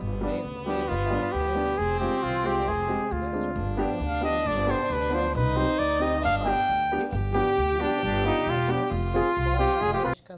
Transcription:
0.00 0.27 G1 loud
0.00 1.80 B3 loud
0.21 0.33 G3 medium
0.21 0.33 B3 medium
0.21 0.34 D4 medium
0.45 0.91 D2 medium
0.66 0.77 G3 medium
0.66 0.78 B3 medium
0.66 0.78 D4 medium
0.66 0.90 G4 medium
0.88 1.16 G1 loud
0.88 1.33 F4 medium
1.10 1.22 G3 medium
1.10 1.22 B3 medium
1.10 1.23 D4 medium
1.32 1.80 D2 medium
1.32 1.79 G4 medium
1.54 1.66 G3 medium
1.54 1.66 B3 medium
1.54 1.67 D4 medium
1.77 2.05 F1 medium
1.77 3.34 C4 loud
1.77 1.99 G#4 loud
1.99 2.11 G#3 medium
1.99 2.12 C4 medium
1.99 2.12 F4 medium
1.99 2.25 G4 medium
2.23 2.70 C2 medium
2.23 2.48 F4 medium
2.43 2.55 G#3 medium
2.43 2.56 C4 medium
2.43 2.57 F4 medium
2.43 2.70 G4 medium
2.68 2.94 F1 medium
2.68 3.14 G#4 medium
2.88 3.00 G#3 medium
2.88 3.00 C4 medium
2.88 3.01 G4 medium
3.11 3.57 D2 loud
3.11 3.79 F4 medium
3.33 3.44 G#3 medium
3.33 3.45 C4 medium
3.33 3.45 D4 medium
3.55 3.82 G1 loud
3.55 5.35 D4 loud
3.77 3.89 B3 medium
3.77 3.89 D4 medium
3.77 3.90 G4 medium
4.00 4.47 D2 medium
4.06 4.24 F5 medium
4.21 4.33 B3 medium
4.21 4.34 D4 medium
4.21 4.34 G4 medium
4.21 4.48 D#5 medium
4.46 4.72 G1 loud
4.46 4.72 D5 medium
4.67 4.78 B3 medium
4.67 4.78 D4 medium
4.67 4.79 G4 medium
4.67 4.94 C5 medium
4.90 5.36 D2 loud
4.90 5.16 B4 medium
5.10 5.22 B3 medium
5.10 5.23 D4 medium
5.10 5.24 F4 medium
5.14 5.35 C5 medium
5.34 5.61 C2 loud
5.34 6.25 D#4 loud
5.34 5.58 B4 medium
5.55 5.67 C4 medium
5.55 5.67 D#4 medium
5.55 5.68 G4 medium
5.55 5.80 C5 medium
5.79 6.26 D2 loud
5.79 6.03 D5 medium
5.99 6.11 C4 medium
5.99 6.12 D#4 medium
5.99 6.12 G4 medium
5.99 6.24 D#5 medium
6.24 6.51 G1 loud
6.24 6.90 D4 loud
6.24 6.35 F5 loud
6.45 6.56 B3 medium
6.45 6.57 D4 medium
6.45 6.58 G4 medium
6.45 7.09 G5 loud
6.69 6.95 D2 medium
6.92 7.02 B3 medium
6.92 7.02 D4 medium
6.92 7.03 G4 medium
7.10 7.39 G1 loud
7.10 8.91 G4 loud
7.34 7.46 B3 medium
7.34 7.47 D4 medium
7.34 7.82 G4 loud
7.34 7.47 G4 medium
7.58 7.84 D2 loud
7.80 7.91 B3 medium
7.80 7.91 D4 medium
7.80 8.03 D4 medium
7.80 7.92 G4 medium
8.03 8.30 G1 loud
8.03 8.24 D4 medium
8.25 8.36 B3 medium
8.25 8.36 D4 medium
8.25 8.51 D#4 medium
8.25 8.36 F4 medium
8.46 8.73 E1 medium
8.46 8.72 F4 medium
8.68 8.80 B3 medium
8.68 8.80 D4 medium
8.68 8.81 G4 medium
8.68 8.92 G4 medium
8.90 9.18 F1 loud
8.90 10.14 F4 loud
9.14 9.25 C4 medium
9.14 9.56 F4 medium
9.14 9.25 F4 medium
9.14 9.26 G#4 medium
9.37 9.63 C2 medium
9.59 9.70 C4 medium
9.59 9.70 F4 medium
9.59 9.83 G4 loud
9.59 9.71 G4 medium
9.81 9.95 F1 loud
9.81 9.92 G#4 loud
9.93 10.03 G4 medium
10.03 10.14 C2 medium
10.03 10.14 C4 medium
10.03 10.14 F4 medium
10.03 10.14 B4 medium

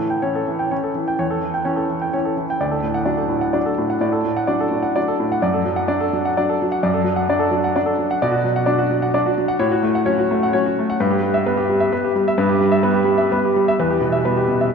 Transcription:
0.00 0.21 A2 medium
0.00 0.17 E3 soft
0.00 0.35 A4 soft
0.10 0.29 G5 soft
0.22 0.46 E3 soft
0.22 0.67 C#4 soft
0.22 0.42 C#5 medium
0.35 0.54 A4 medium
0.47 0.67 E3 soft
0.59 0.79 G5 soft
0.71 0.94 E3 soft
0.71 1.15 C#4 soft
0.71 0.91 C#5 soft
0.84 1.02 A4 soft
0.95 1.14 E3 soft
1.08 1.26 G5 medium
1.19 1.64 E2 medium
1.19 1.37 C#5 medium
1.30 1.49 A4 medium
1.42 1.61 E3 soft
1.54 1.73 G5 medium
1.65 1.88 E3 soft
1.65 2.10 C#4 soft
1.65 1.85 C#5 medium
1.76 1.96 A4 medium
1.89 2.09 E3 soft
2.02 2.21 G5 soft
2.13 2.36 E3 soft
2.13 2.57 C#4 soft
2.13 2.33 C#5 medium
2.25 2.45 A4 soft
2.37 2.56 E3 soft
2.50 2.61 G5 medium
2.60 3.06 D2 medium
2.60 2.79 D5 medium
2.71 2.90 A4 medium
2.83 3.02 A2 soft
2.94 3.14 F#5 medium
3.05 3.51 F#3 medium
3.05 3.51 D4 soft
3.05 3.26 D5 medium
3.18 3.38 A4 medium
3.29 3.50 A2 medium
3.41 3.62 F#5 medium
3.53 3.98 F#3 soft
3.53 3.98 D4 soft
3.53 3.74 D5 medium
3.66 3.86 A4 soft
3.78 3.98 A2 medium
3.90 4.09 F#5 soft
4.01 4.23 A2 medium
4.01 4.21 D5 medium
4.12 4.32 A4 medium
4.25 4.44 A2 medium
4.37 4.56 F#5 medium
4.47 4.92 F#3 soft
4.47 4.92 D4 medium
4.47 4.67 D5 medium
4.60 4.80 A4 medium
4.71 4.91 A2 medium
4.82 5.03 F#5 medium
4.96 5.39 F#3 soft
4.96 5.39 D4 soft
4.96 5.15 D5 medium
5.08 5.27 A4 medium
5.20 5.39 A2 medium
5.32 5.43 F#5 medium
5.42 5.87 F#2 medium
5.42 5.61 D5 medium
5.54 5.73 A4 medium
5.65 5.84 F#3 medium
5.76 5.96 F#5 medium
5.88 6.12 F#3 medium
5.88 6.32 D4 medium
5.88 6.08 D5 medium
6.01 6.20 A4 medium
6.13 6.32 F#3 medium
6.25 6.44 F#5 medium
6.37 6.60 F#3 medium
6.37 6.79 D4 medium
6.37 6.56 D5 medium
6.49 6.68 A4 medium
6.62 6.79 F#3 medium
6.72 6.90 F#5 medium
6.83 7.27 F#2 medium
6.83 7.01 D5 medium
6.94 7.12 A4 medium
7.04 7.23 F#3 medium
7.16 7.35 F#5 medium
7.29 7.49 F#3 medium
7.29 7.72 D4 medium
7.29 7.48 D5 medium
7.39 7.59 A4 medium
7.51 7.70 F#3 medium
7.64 7.83 F#5 medium
7.76 7.97 F#3 medium
7.76 8.18 D4 medium
7.76 7.95 D5 medium
7.86 8.05 A4 medium
7.99 8.17 F#3 medium
8.11 8.22 F#5 medium
8.22 8.67 B2 medium
8.22 8.40 D5 medium
8.31 8.51 F#4 medium
8.44 8.63 F#3 medium
8.56 8.75 F#5 medium
8.66 8.89 F#3 medium
8.66 9.10 D4 medium
8.66 8.86 D5 medium
8.78 8.98 F#4 medium
8.91 9.10 F#3 medium
9.02 9.22 F#5 medium
9.14 9.37 F#3 medium
9.14 9.56 D4 medium
9.14 9.33 D5 medium
9.26 9.45 F#4 medium
9.38 9.56 F#3 medium
9.48 9.60 F#5 medium
9.59 10.04 A2 medium
9.59 9.78 C#5 medium
9.72 9.90 F#4 medium
9.83 10.01 A3 medium
9.95 10.13 F#5 medium
10.06 10.49 F#3 medium
10.06 10.49 C#4 medium
10.06 10.25 C#5 medium
10.19 10.37 F#4 medium
10.31 10.49 A3 medium
10.43 10.61 F#5 medium
10.53 10.95 F#3 medium
10.53 10.96 C#4 medium
10.53 10.72 C#5 medium
10.66 10.84 F#4 medium
10.79 10.96 A3 medium
10.90 11.00 F#5 medium
11.00 11.44 G2 medium
11.00 11.18 B4 medium
11.11 11.29 G4 medium
11.22 11.40 G3 medium
11.34 11.52 E5 medium
11.46 11.68 G3 medium
11.46 11.89 B3 medium
11.46 11.64 B4 medium
11.57 11.76 G4 medium
11.69 11.88 G3 medium
11.80 11.99 E5 medium
11.92 12.14 G3 medium
11.92 12.34 B3 medium
11.92 12.11 B4 medium
12.04 12.23 G4 medium
12.16 12.34 G3 medium
12.28 12.45 E5 medium
12.38 12.83 G2 medium
12.38 12.56 B4 medium
12.49 12.68 G4 medium
12.61 12.79 G3 medium
12.72 12.91 E5 medium
12.83 13.03 G3 medium
12.83 13.28 B3 medium
12.83 13.03 B4 medium
12.94 13.14 G4 medium
13.05 13.26 G3 medium
13.18 13.38 E5 medium
13.32 13.55 G3 medium
13.32 13.75 B3 medium
13.32 13.51 B4 medium
13.45 13.63 G4 medium
13.56 13.75 G3 medium
13.68 13.79 E5 medium
13.79 14.24 E2 medium
13.79 13.97 B4 medium
13.90 14.08 G4 medium
14.01 14.20 B2 medium
14.12 14.31 E5 medium
14.25 14.69 G3 medium
14.25 14.69 B3 medium
14.25 14.44 B4 medium
14.37 14.56 G4 medium
14.48 14.68 B2 medium
14.61 14.74 E5 medium

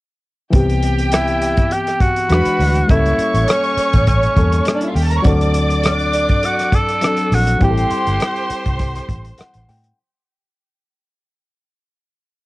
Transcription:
0.50 1.54 C2 medium
0.50 2.25 E3 medium
0.50 2.26 B3 medium
0.50 2.27 C4 medium
0.50 1.97 G4 medium
0.50 1.97 G5 medium
0.50 kick loud
0.50 closed hi-hat medium
0.55 2.28 G4 medium
0.69 closed hi-hat soft
0.82 closed hi-hat medium
0.98 closed hi-hat soft
1.12 1.74 E4 medium
1.12 cross-stick loud
1.12 closed hi-hat medium
1.27 closed hi-hat soft
1.42 closed hi-hat medium
1.57 kick medium
1.57 closed hi-hat soft
1.71 2.03 G4 medium
1.71 closed hi-hat medium
1.87 cross-stick soft
1.87 closed hi-hat soft
2.00 2.89 F#4 medium
2.00 kick medium
2.00 closed hi-hat medium
2.16 closed hi-hat medium
2.29 2.42 E2 medium
2.29 2.89 E3 medium
2.29 2.37 F#3 soft
2.29 2.90 D4 medium
2.29 2.90 F#4 medium
2.29 2.59 B4 medium
2.29 2.59 B5 medium
2.29 cross-stick medium
2.29 closed hi-hat medium
2.37 2.92 G#3 medium
2.45 muted fingered electric bass stroke soft
2.45 closed hi-hat medium
2.59 2.82 D2 medium
2.59 open hi-hat medium
2.76 closed hi-hat medium
2.87 3.12 C#2 medium
2.87 4.33 G3 medium
2.87 4.33 A#3 soft
2.87 4.34 C#4 medium
2.87 3.50 E4 medium
2.87 4.64 C#5 medium
2.87 4.64 C#6 loud
2.87 kick loud
2.87 closed hi-hat medium
2.92 4.35 A4 medium
3.06 closed hi-hat soft
3.18 muted fingered electric bass stroke soft
3.18 closed hi-hat medium
3.34 3.45 A1 medium
3.34 closed hi-hat soft
3.48 4.07 C#4 medium
3.48 cross-stick loud
3.48 closed hi-hat medium
3.64 closed hi-hat soft
3.77 muted fingered electric bass stroke soft
3.77 closed hi-hat medium
3.93 4.26 A1 medium
3.93 kick medium
3.93 closed hi-hat medium
4.07 4.92 C#4 medium
4.07 kick medium
4.07 closed hi-hat medium
4.23 closed hi-hat soft
4.36 4.59 E2 medium
4.36 5.25 G3 soft
4.36 5.25 A#3 soft
4.36 5.26 C#4 soft
4.36 5.26 A4 soft
4.36 kick medium
4.36 closed hi-hat medium
4.52 closed hi-hat medium
4.65 cross-stick medium
4.65 closed hi-hat medium
4.74 4.82 D4 medium
4.74 4.82 D5 medium
4.81 4.89 E4 medium
4.81 4.89 E5 medium
4.81 closed hi-hat medium
4.89 4.96 F4 medium
4.89 4.96 F5 medium
4.95 5.18 D#2 medium
4.95 5.03 G4 medium
4.95 5.03 G5 medium
4.95 open hi-hat medium
5.04 5.12 A4 medium
5.04 5.12 A5 medium
5.11 5.18 A#4 medium
5.11 5.18 A#5 medium
5.11 closed hi-hat medium
5.18 5.25 C#5 medium
5.18 5.25 C#6 medium
5.22 6.26 D2 medium
5.22 6.97 F#3 medium
5.22 6.98 C4 medium
5.22 6.99 D4 medium
5.22 7.27 D5 medium
5.22 7.54 F#5 medium
5.22 7.27 D6 loud
5.22 kick loud
5.22 closed hi-hat medium
5.27 7.00 A4 medium
5.41 closed hi-hat soft
5.54 closed hi-hat medium
5.70 closed hi-hat soft
5.83 6.46 D4 medium
5.83 cross-stick loud
5.83 closed hi-hat medium
5.99 closed hi-hat soft
6.13 closed hi-hat medium
6.29 kick medium
6.29 closed hi-hat soft
6.43 6.76 F#4 medium
6.43 closed hi-hat medium
6.59 cross-stick soft
6.59 closed hi-hat soft
6.72 7.36 A4 loud
6.72 kick medium
6.72 closed hi-hat medium
6.89 closed hi-hat medium
7.01 7.61 F#3 soft
7.01 7.59 C4 soft
7.01 7.62 D4 soft
7.01 7.62 A4 medium
7.01 cross-stick medium
7.01 closed hi-hat medium
7.17 closed hi-hat medium
7.32 7.54 A#1 medium
7.32 7.63 F#4 medium
7.32 cross-stick soft
7.32 open hi-hat medium
7.47 closed hi-hat medium
7.59 7.84 A1 medium
7.59 9.92 G3 medium
7.59 9.93 C4 medium
7.59 9.94 E4 medium
7.59 9.64 C5 medium
7.59 9.91 G5 medium
7.59 9.64 C6 loud
7.59 kick loud
7.59 closed hi-hat medium
7.64 9.36 G4 loud
7.64 7.70 G4 medium
7.71 9.98 A4 medium
7.78 closed hi-hat soft
7.90 10.20 C6 medium
7.90 muted fingered electric bass stroke soft
7.90 closed hi-hat medium
8.07 8.17 G1 medium
8.07 closed hi-hat soft
8.20 cross-stick loud
8.20 closed hi-hat medium
8.36 closed hi-hat soft
8.50 muted fingered electric bass stroke soft
8.50 closed hi-hat medium
8.66 8.99 C2 medium
8.66 kick medium
8.66 closed hi-hat soft
8.79 kick medium
8.79 closed hi-hat medium
8.95 cross-stick soft
8.95 closed hi-hat soft
9.09 9.31 A1 medium
9.09 kick medium
9.09 closed hi-hat medium
9.25 closed hi-hat medium
9.38 9.66 F#5 medium
9.38 muted fingered electric bass stroke soft
9.38 cross-stick medium
9.38 closed hi-hat medium
9.54 9.65 A1 medium
9.54 closed hi-hat medium
9.68 9.90 A2 medium
9.68 9.96 G5 medium
9.68 cross-stick soft
9.68 open hi-hat medium
9.84 closed hi-hat medium

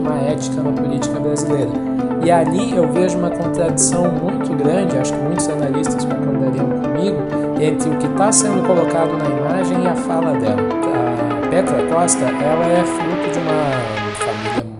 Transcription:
0.00 2.96 C3 medium
0.00 10.70 A3 medium
0.00 6.83 B4 medium
0.05 0.26 B3 medium
0.05 4.38 E4 medium
0.05 0.13 A4 medium
0.18 0.22 A4 medium
0.29 0.72 C4 medium
0.41 0.46 E5 medium
0.65 0.68 A4 loud
0.77 0.99 B3 medium
0.77 0.85 A4 medium
0.90 0.95 G4 medium
1.02 1.45 D4 medium
1.02 1.07 A5 medium
1.14 1.19 D5 medium
1.38 1.45 A4 medium
1.50 1.72 D4 medium
1.50 1.57 A4 loud
1.62 1.67 A4 medium
1.74 1.96 C4 medium
1.86 1.91 E5 medium
1.99 2.20 B3 medium
2.11 2.14 A4 loud
2.23 2.66 C4 medium
2.23 2.30 A4 medium
2.35 2.40 G4 medium
2.47 2.52 A5 medium
2.59 2.64 D5 loud
2.71 2.93 B3 medium
2.83 2.91 A4 loud
2.95 10.70 D3 medium
2.95 3.39 D4 medium
2.95 3.03 A4 loud
3.07 3.12 A4 medium
3.31 3.36 E5 medium
3.44 3.66 D4 medium
3.56 3.59 A4 medium
3.68 3.90 C4 medium
3.68 8.07 G4 medium
3.68 3.75 A4 medium
3.80 3.85 G4 medium
3.92 4.14 B3 medium
3.92 3.97 A5 medium
4.04 4.09 D5 medium
4.16 4.59 C4 medium
4.28 4.36 A4 loud
4.41 4.48 A4 medium
4.53 4.58 A4 medium
4.65 4.86 B3 medium
4.77 4.82 E5 medium
4.89 5.32 D4 medium
5.01 5.04 A4 medium
5.13 5.20 A4 medium
5.25 5.30 G4 medium
5.38 5.59 D4 medium
5.38 5.42 A5 medium
5.50 5.54 D5 medium
5.62 5.83 C4 medium
5.74 5.81 A4 medium
5.86 6.07 B3 medium
5.86 5.93 A4 loud
5.98 6.03 A4 medium
6.10 6.53 C4 medium
6.10 6.17 E5 medium
6.22 6.27 A3 medium
6.35 6.39 E4 medium
6.47 6.51 B4 medium
6.59 6.80 B3 medium
6.59 6.64 E4 medium
6.71 6.76 B4 medium
6.83 7.26 D4 medium
6.83 riser medium
6.95 6.98 A4 medium
7.07 7.14 A4 medium
7.19 7.24 G4 medium
7.31 7.53 D4 medium
7.31 7.36 A5 medium
7.43 7.48 A4 medium
7.56 7.77 C4 medium
7.67 7.75 A4 medium
7.67 10.70 C5 medium
7.80 8.01 B3 medium
7.80 10.70 F4 medium
7.92 7.95 A4 medium
8.04 8.47 C4 medium
8.04 8.11 A4 medium
8.16 8.21 G4 medium
8.28 8.33 A5 medium
8.40 8.45 A4 medium
8.53 8.74 B3 medium
8.65 8.72 A4 medium
8.77 9.20 D4 medium
8.88 8.91 A4 medium
9.01 9.08 A4 medium
9.13 9.18 G4 medium
9.25 9.47 D4 medium
9.25 9.30 A5 medium
9.37 9.42 A4 medium
9.49 9.71 C4 medium
9.61 9.68 A4 medium
9.74 9.95 B3 medium
9.85 9.88 A4 medium
9.98 10.41 C4 medium
9.98 10.05 A4 medium
10.10 10.15 G4 medium
10.22 10.27 A5 medium
10.34 10.39 A4 medium
10.46 10.67 B3 medium
10.58 10.65 A4 medium
10.69 13.60 B2 medium
10.69 11.13 E4 medium
10.83 13.60 G#3 medium
10.83 10.85 G#4 loud
10.94 11.01 G#4 medium
11.07 13.61 E4 medium
11.07 11.11 G#4 medium
11.19 11.40 D4 medium
11.30 11.33 G#4 medium
11.43 11.64 C4 medium
11.43 11.50 G#4 medium
11.55 11.60 G#4 medium
11.67 11.88 B3 medium
11.79 11.82 G#4 loud
11.85 13.60 B4 medium
11.91 12.34 C4 medium
11.91 11.98 G#4 medium
12.04 12.08 G#4 medium
12.27 12.30 G#4 loud
12.40 12.61 B3 medium
12.40 12.47 G#4 medium
12.52 12.56 G#4 medium
12.63 13.06 E4 medium
12.76 12.78 G#4 loud
13.00 13.03 G#4 loud
13.12 13.33 D4 medium
13.24 13.27 G#4 loud
13.36 13.57 C4 medium
13.49 13.51 G#4 loud
13.73 13.75 G#4 loud
13.97 14.00 G#4 loud
14.21 14.24 G#4 loud
14.45 14.48 G#4 loud

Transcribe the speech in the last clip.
uma ética na política brasileira. E ali eu vejo uma contradição muito grande, acho que muitos analistas concordariam comigo, entre o que está sendo colocado na imagem e a fala dela. A Petra Costa, ela é fruto de uma família,